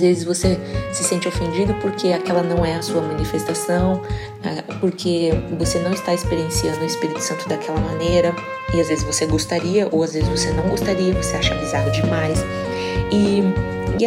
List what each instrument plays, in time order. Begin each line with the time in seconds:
0.12 steel-string acoustic guitar G#2 C#3 A#3
0.42 steel-string acoustic guitar F#3 A#3 C#4 F#4 G#4, kick, shaker
0.59 shaker
0.74 steel-string acoustic guitar F#3 A#3, trumpet C#5, kick
0.88 steel-string acoustic guitar F#3 A#3, shaker
1.04 trumpet C5, cross-stick, shaker
1.20 shaker
1.35 trumpet A#4, kick
1.50 shaker
1.65 trumpet G#4, kick, shaker
1.81 shaker
1.95 steel-string acoustic guitar F#3 A#3, shaker
2.11 trumpet F#4, shaker
2.25 steel-string acoustic guitar F#3 A#3, cross-stick, shaker
2.43 shaker
2.56 steel-string acoustic guitar G#2 D#3 G#3, trumpet A#4, kick
2.72 trumpet G#4, shaker
2.87 steel-string acoustic guitar G#2 D#3 G#3 C4 D#4 G#4, shaker
3.03 shaker
3.17 steel-string acoustic guitar G#2 D#3 G#3, kick
3.32 steel-string acoustic guitar G#2 D#3 G#3, shaker
3.48 cross-stick, shaker
3.64 shaker
3.79 kick
3.94 shaker
4.10 kick, shaker
4.25 shaker
4.39 steel-string acoustic guitar G#2 D#3 G#3
4.56 shaker
4.70 steel-string acoustic guitar G#2 D#3 G#3, cross-stick, shaker
4.87 shaker
5.01 steel-string acoustic guitar G#2 D#3 G#3, cross-stick
5.17 shaker
5.31 steel-string acoustic guitar A#2 F3 A#3 C#4 F4 C5, kick, shaker
5.48 shaker
5.62 steel-string acoustic guitar A#2 F3 A#3, trumpet C#5, kick, shaker
5.76 steel-string acoustic guitar A#2 F3 A#3, shaker
5.92 trumpet C5, cross-stick, shaker
6.08 shaker
6.24 trumpet A#4, kick
6.39 shaker
6.55 trumpet A#4, kick, shaker
6.70 shaker
6.83 steel-string acoustic guitar A#2 F3 A#3
7.00 shaker
7.14 steel-string acoustic guitar A#2 F3 A#3, trumpet C5, cross-stick, shaker
7.31 shaker
7.45 steel-string acoustic guitar A#2 F3 A#3, trumpet G#4
7.61 trumpet A#4, shaker
7.76 steel-string acoustic guitar G#2 D#3 G#3 C4 D#4 C5, trumpet C5, kick, shaker
7.92 shaker
8.07 steel-string acoustic guitar G#2 D#3 G#3, kick
8.22 steel-string acoustic guitar G#2 D#3 G#3, shaker
8.37 cross-stick, shaker
8.53 shaker
8.68 kick, shaker
8.83 shaker
8.99 kick, shaker
9.14 shaker
9.29 steel-string acoustic guitar G#2 D#3 G#3, kick
9.44 shaker
9.59 steel-string acoustic guitar G#2 D#3 G#3, cross-stick, shaker
9.76 shaker
9.90 steel-string acoustic guitar G#2 D#3 G#3, shaker
10.05 shaker
10.20 fingered electric bass A#1, clean electric guitar F3, steel-string acoustic guitar A#3 C#4 F4 A#4, trumpet A#4, kick, crash
10.36 shaker
10.52 fingered electric bass A#1, clean electric guitar A#3, kick
10.66 steel-string acoustic guitar A#3 C#4 F4 A#4, shaker
10.81 clean electric guitar C#4, trumpet C#5, snare, shaker
10.97 shaker
11.12 fingered electric bass A#1, steel-string acoustic guitar A#3 C#4 F4 A#4, clean electric guitar F4, trumpet C#5, kick, shaker
11.27 shaker
11.42 steel-string acoustic guitar A#3 C#4 F4 A#4, clean electric guitar A#3, trumpet D#5, kick, shaker
11.58 shaker
11.74 fingered electric bass G#1, clean electric guitar C#4, trumpet D#5
11.88 shaker
12.03 steel-string acoustic guitar A#3 C#4 F4 A#4, clean electric guitar F4, trumpet D#5, snare, shaker
12.19 shaker
12.34 fingered electric bass F#1, steel-string acoustic guitar F#3 C#4 F#4 A#4, clean electric guitar A#3, trumpet C#5, kick, snare
12.50 shaker
12.64 steel-string acoustic guitar F#3 C#4 F#4 A#4, clean electric guitar A#3, trumpet A#4, shaker
12.80 shaker
12.95 fingered electric bass F#1, clean electric guitar A#3, kick, shaker
13.10 steel-string acoustic guitar C#4 F#4 A#4, shaker
13.25 clean electric guitar C#4, trumpet A#4, snare, shaker
13.40 shaker
13.56 fingered electric bass F#1, steel-string acoustic guitar F#3 C#4 F#4 A#4, clean electric guitar F#4, kick, shaker
13.71 shaker
13.86 steel-string acoustic guitar F#3 C#4 F#4 A#4, clean electric guitar A#3, kick, shaker